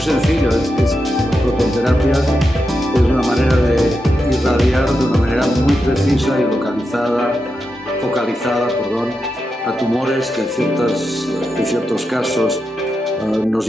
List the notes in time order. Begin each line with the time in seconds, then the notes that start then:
Already playing: A1 C4 G5 A5 D6
0.09 G3 C4 D4 E4 G4 B4 C5 D5, closed hi-hat, shaker
0.23 kick, snare, closed hi-hat, shaker
0.37 G4 B4 C5 D5, kick, cowbell, shaker
0.50 E1 G3 C4 D4 E4 C5, open hi-hat, shaker
0.64 muted clean electric guitar stroke, closed hi-hat, shaker
0.78 D5, kick, closed hi-hat, cowbell, shaker
0.91 G3 C4 D4 E4 A4 E5, muted clean electric guitar stroke
1.05 G5, muted clean electric guitar stroke, open hi-hat, shaker
1.19 A1, closed hi-hat, cowbell, shaker
1.32 G3 C4 D4 E4 G4 B4 C5 E5 A5, kick, snare, closed hi-hat, shaker
1.47 shaker
1.59 A1 G3 C4 D4 E4 B4, open hi-hat, cowbell, shaker
1.73 muted clean electric guitar stroke, closed hi-hat, shaker
1.86 D2 G3 C4 D4 E4 G4 A4 C5 D5 D6, kick, closed hi-hat, shaker
2.00 cowbell, shaker
2.14 open hi-hat, shaker
2.27 G3 C4 D4 E4 G4 A4 C5 E5, closed hi-hat, shaker
2.41 kick, snare, closed hi-hat, shaker
2.54 G4 C5 E5, kick, cowbell, shaker
2.68 A1 G3 C4 D4 E4 B5, open hi-hat, shaker
2.82 muted clean electric guitar stroke, closed hi-hat, shaker
2.96 D2, kick, closed hi-hat, cowbell, shaker
3.09 G3 C4 D4 E4 G4, muted clean electric guitar stroke
3.23 muted clean electric guitar stroke, open hi-hat, shaker
3.37 D2, closed hi-hat, cowbell, shaker
3.50 G3 C4 D4 E4 G4 B4 C5 D5, kick, snare, closed hi-hat, shaker
3.65 shaker
3.77 A1 G3 C4 D4 E4 A4, open hi-hat, cowbell, shaker
3.91 muted clean electric guitar stroke, closed hi-hat, shaker
4.04 D2 G3 C4 D4 E4 G4 A4 C5 D5 E6, kick, closed hi-hat, shaker
4.19 cowbell, shaker
4.32 open hi-hat, shaker
4.45 G3 C4 D4 E4 G4 A4 C5 F5, closed hi-hat, shaker
4.59 kick, snare, closed hi-hat, shaker
4.73 G4 C5 D5, kick, snare, cowbell, shaker
4.86 A1 E3 G3 C4 D4 B5, open hi-hat, shaker
5.01 muted clean electric guitar stroke, closed hi-hat, shaker
5.14 kick, closed hi-hat, cowbell, shaker
5.27 G3 C4 D4 E4 G4, muted clean electric guitar stroke, shaker
5.41 G3 C4 D4 E4 B4, muted clean electric guitar stroke, open hi-hat, shaker
5.55 D2, closed hi-hat, cowbell, shaker
5.68 D1 G4 C5 F5, kick, snare, closed hi-hat, shaker
5.82 E3 G3 C4 D4 G4, shaker
5.96 G2, open hi-hat, cowbell, shaker
6.10 D2, muted clean electric guitar stroke, closed hi-hat, shaker
6.22 A2 G3 C4 D4 E4 G4 A4 B4 C5 D5 A5 B5, shaker
6.38 shaker
6.51 shaker
6.65 shaker
6.79 shaker
6.92 muted clean electric guitar stroke, shaker
7.05 muted clean electric guitar stroke, shaker
7.18 G4 A4 B4 C5 D5, shaker
7.33 shaker
7.46 muted clean electric guitar stroke
7.60 muted clean electric guitar stroke, shaker
7.74 shaker
7.86 G4 A4 B4 C5 D5, shaker
8.02 shaker
8.15 shaker
8.29 shaker
8.41 G4 A4 B4 C5 D5, shaker
8.56 shaker
8.69 shaker
8.83 shaker
8.97 shaker
9.10 muted clean electric guitar stroke, shaker
9.23 A5, muted clean electric guitar stroke, shaker
9.37 G4 A4 B4 C5 E5, shaker
9.51 G5, shaker
9.64 muted clean electric guitar stroke
9.78 E5, muted clean electric guitar stroke, shaker
9.93 shaker
10.05 G4 A4 B4 C5 D5, shaker
10.19 E5, shaker
10.33 C5, shaker
10.47 shaker
10.58 E3 G3 C4 D4 G4 A4 C5 D5, shaker
10.74 shaker
10.88 shaker
11.02 shaker
11.15 shaker
11.28 muted clean electric guitar stroke, shaker
11.41 muted clean electric guitar stroke, shaker
11.56 G4 C5 E5, shaker
11.70 shaker
11.83 muted clean electric guitar stroke
11.96 muted clean electric guitar stroke, shaker
12.11 shaker
12.23 G4 C5 D5, shaker
12.38 shaker
12.51 shaker
12.65 shaker
12.78 G4 C5 D5, shaker
12.93 shaker
13.06 shaker
13.20 shaker
13.33 shaker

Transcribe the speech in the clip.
sencillo, es que es, la protonterapia es una manera de irradiar de una manera muy precisa y localizada, focalizada, perdón, a tumores que en, ciertas, en ciertos casos uh, nos